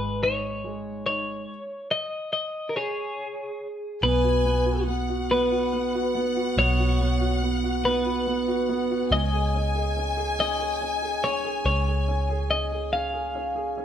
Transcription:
Already playing: G#1 G#3 D#4 B4
0.22 D#4 C#5
0.64 G#3
1.06 D#4 C#5
1.91 D#5
2.33 D#5
2.69 A#4
2.76 G#4 C#5
4.02 B1 B3 B4 G#5
4.24 F#4
4.45 B3
4.66 F#4
4.87 B3 F#5
5.09 F#4
5.31 B3 B4
5.52 F#4
5.73 B3
5.95 F#4
6.15 B3
6.37 F#4
6.57 B1 B3 C#5
6.79 F#4
7.00 B3
7.21 F#4
7.43 B3
7.64 F#4
7.84 B3 B4
8.06 F#4
8.27 B3
8.48 F#4
8.69 B3
8.91 F#4
9.11 C#2 C#4 D#5 G#5
9.33 G#4
9.55 C#4
9.75 G#4
9.97 C#4
10.17 G#4
10.39 C#4 D#5
10.60 G#4
10.82 C#4
11.02 G#4
11.23 C#4 C#5
11.45 G#4
11.65 C#2 C#4 C#5
11.88 G#4
12.08 C#4
12.30 G#4
12.51 C#4 D#5
12.72 G#4
12.92 C#4 F5
13.14 G#4
13.35 C#4
13.55 G#4
13.77 C#4

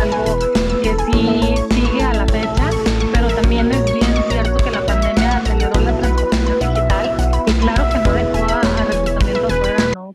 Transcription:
Already playing: B3 E4 G#4 B4 E5
0.12 G#5
0.26 E1 B5, closed hi-hat
0.41 E6, closed hi-hat
0.55 E1 E7, snare, closed hi-hat
0.70 E6
0.84 E1 A4 B5, closed hi-hat
0.98 G#5, closed hi-hat
1.13 A1 A3 C#4 E4 A4 C#5, kick, closed hi-hat
1.27 E5
1.42 A1 C#5 A5, closed hi-hat
1.56 C#6, closed hi-hat
1.71 A1 B4 C#7, snare, closed hi-hat
1.85 C#6
1.99 A1 A4 A5, closed hi-hat
2.14 E5, closed hi-hat
2.28 C#5, kick, closed hi-hat
2.43 E5
2.57 A1 A5, kick, closed hi-hat
2.71 C#6, closed hi-hat
2.86 A1 C#7, snare, closed hi-hat
3.00 C#6
3.15 A1 A#4 A5, kick, closed hi-hat
3.29 E5, closed hi-hat
3.44 A#1 A#3 C#4 F#4 A#4 C#5, kick, closed hi-hat
3.58 F#5
3.72 A#1 C#5 A#5, closed hi-hat
3.87 C#6, closed hi-hat
4.01 A#1 D#5 C#7, snare, closed hi-hat
4.16 C#6
4.30 A#1 C#5 A#5, closed hi-hat
4.45 F#5, closed hi-hat
4.59 C#5, kick, closed hi-hat
4.73 F#5
4.88 A#1 E5 A#5, closed hi-hat
5.02 C#6, closed hi-hat
5.17 A#1 F#5 C#7, snare, closed hi-hat
5.31 C#6
5.45 A#1 A4 A#5, closed hi-hat
5.60 F#5, closed hi-hat
5.74 B1 B3 E4 F#4 B4, kick, closed hi-hat
5.89 E5
6.03 B1 B4 F#5, closed hi-hat
6.18 B5, closed hi-hat
6.32 B1 B4 B6, snare, closed hi-hat
6.47 B5
6.61 B1 E5 F#5, closed hi-hat
6.75 E5, closed hi-hat
6.90 B4, kick, closed hi-hat
7.04 E5
7.19 B1 F#5, closed hi-hat
7.33 B5, closed hi-hat
7.47 B1 B6, snare, closed hi-hat
7.62 B5
7.76 B1 E5 F#5, kick, closed hi-hat
7.91 E5, closed hi-hat
8.05 E1 B3 E4 G#4 B4, kick, closed hi-hat
8.20 E5
8.34 E1 E5 G#5, closed hi-hat
8.48 B5, closed hi-hat
8.63 E1 C#5 B6, snare, closed hi-hat
8.77 B5
8.92 E1 G#5, closed hi-hat
9.06 E5, closed hi-hat
9.20 B4, kick, closed hi-hat
9.35 E5
9.49 E1 B4 G#5, closed hi-hat
9.64 B5, closed hi-hat
9.78 E1 B6, snare, closed hi-hat

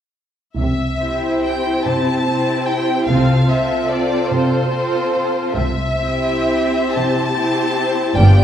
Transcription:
0.57 C2 C3 E5
1.01 C4 E4 G4 C5
1.43 G5
1.84 C3 A5
2.26 C4 E4 G4 C5
2.67 G5
3.08 C2 C3 C4 F4 A4 C5 F5
3.50 C4 F4 A4 C5 E5
3.90 D5
4.30 C3 C5
4.71 C4 F4 A4 C5
5.55 C2 C3 E5
5.99 C4 E4 G4 C5
6.93 C3 A5
7.35 C4 E4 G4 C5
8.16 G1 G2 B3 F4 G4 D5 G5

